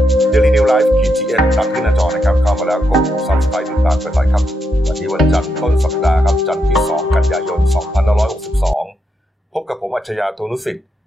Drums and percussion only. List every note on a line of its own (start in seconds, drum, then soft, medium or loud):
0.10 shaker medium
0.20 shaker medium
0.33 shaker soft
0.57 shaker medium
0.67 shaker medium
0.80 shaker soft
1.04 shaker medium
1.15 shaker medium
1.28 shaker soft
1.52 shaker medium
1.62 shaker medium
1.75 shaker soft
1.99 shaker medium
2.10 shaker medium
2.23 shaker soft
2.47 shaker medium
2.57 shaker medium
2.70 shaker soft
2.95 shaker medium
3.04 shaker medium
3.19 shaker soft
3.42 shaker medium
3.52 shaker medium
3.65 shaker soft
3.91 shaker medium
4.01 shaker medium
4.13 shaker soft
4.38 shaker medium
4.47 shaker medium
4.61 shaker soft
4.85 shaker medium
4.95 shaker medium
5.09 shaker soft
5.33 shaker medium
5.43 shaker medium
5.56 shaker soft
5.80 shaker medium
5.90 shaker medium
6.04 shaker soft
6.28 shaker medium
6.38 shaker medium
6.52 shaker soft
6.75 shaker medium
6.86 shaker medium
6.98 shaker soft
7.24 shaker medium
7.33 shaker medium
7.47 shaker soft
7.70 shaker medium
7.81 shaker medium
7.95 shaker soft
8.19 shaker medium
8.29 shaker medium
8.43 shaker soft
8.66 shaker medium